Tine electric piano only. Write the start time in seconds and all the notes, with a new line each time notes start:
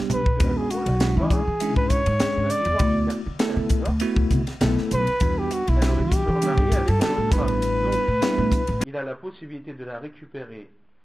Already playing: G3 B3 D4 G4
0.40 G#3 C#4 D4 F#4
1.00 G#3 C#4 D4 E4
1.61 G#3 C#4 D4 E4
2.21 G#3 C#4 D4 G#4
2.81 A3 B3 E4 F#4
3.40 A3 B3 E4 A4
4.01 A3 B3 E4 F#4
4.62 A3 B3 E4 A4
5.22 G3 B3 D4 F#4
5.82 G3 B3 D4 F#4
6.43 G3 B3 D4 G4
7.02 G3 B3 D4 F#4
7.32 G3 B3 D4 E4
8.22 G3 B3 D4 E4